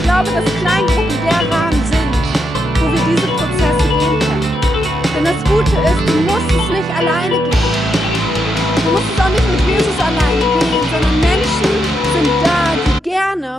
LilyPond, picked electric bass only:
\new Staff \with { instrumentName = "Picked electric bass" } { \clef bass \time 9/8 \key a \dorian \tempo 4. = 97 a,,2 a,,2 a,,8 | b,,8 d,4 b,,8 b,,4. b,,8 a,,8 | d,2 d,2 d,8 | e,8 g,4 e,8 e,16 r2 r16 |
a,,2 a,,2 a,,8 | b,,8 d,4 b,,8 b,,4. b,,8 b,,8 | d,2 d,2 d,8 | }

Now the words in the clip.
glaube, dass Kleingruppen der Rahmen sind, wo wir diese Prozesse gehen können. Denn das Gute ist, du musst es nicht alleine gehen. Du musst es auch nicht mit Jesus alleine gehen, sondern Menschen sind da, die gerne